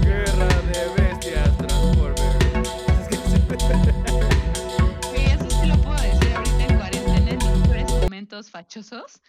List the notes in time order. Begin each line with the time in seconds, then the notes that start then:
Already playing: F#1 F#4 B4 E5 A5
0.03 kick, tambourine
0.26 F#1, open hi-hat, tambourine, low bongo
0.40 A3 F#4 C#5, tambourine
0.50 kick, snare, tambourine
0.64 A1
0.74 open hi-hat, tambourine
0.88 tambourine
0.98 F#1 A3 F#4 C#5, kick, tambourine
1.12 high woodblock
1.22 open hi-hat, tambourine
1.35 F#1, tambourine
1.46 kick, tambourine
1.59 low bongo
1.69 F#1, open hi-hat, tambourine
1.83 tambourine, low conga
1.93 kick, tambourine
2.17 F#1, open hi-hat, tambourine
2.31 tambourine
2.40 kick, snare, tambourine, high woodblock
2.54 A1 A3 F#4 C#5
2.65 open hi-hat, tambourine
2.78 tambourine
2.88 F#1 A3 F#4 C#5, kick, tambourine
3.12 open hi-hat, tambourine, low bongo
3.26 F#1, tambourine, low conga
3.36 kick, tambourine
3.50 low bongo
3.59 F#1, open hi-hat, tambourine
3.74 tambourine, low conga, high woodblock
3.84 kick, tambourine
4.07 F#1, open hi-hat, tambourine, low bongo
4.21 A3 F#4 C#5, tambourine
4.31 kick, snare, tambourine
4.45 A1
4.55 open hi-hat, tambourine
4.69 tambourine
4.79 F#1 A3 F#4 C#5, kick, tambourine
5.03 open hi-hat, tambourine, high woodblock
5.16 F#1, tambourine
5.26 kick, tambourine
5.40 low bongo
5.50 F#1, open hi-hat, tambourine
5.63 tambourine, low conga
5.74 kick, tambourine
5.97 E1, open hi-hat, tambourine
6.11 C#2, tambourine
6.22 kick, snare
6.35 A3 F#4 C#5, high woodblock
6.45 F#1, open hi-hat, tambourine
6.59 tambourine
6.68 F#1 A3 F#4 C#5, kick, tambourine
6.93 open hi-hat, tambourine, low bongo
7.07 F#1, tambourine, low conga
7.17 kick
7.31 low bongo
7.40 F#1, open hi-hat, tambourine, high woodblock
7.55 tambourine, low conga
7.64 kick, tambourine
7.88 F#1, open hi-hat, tambourine, low bongo
8.02 A3 F#4 C#5, tambourine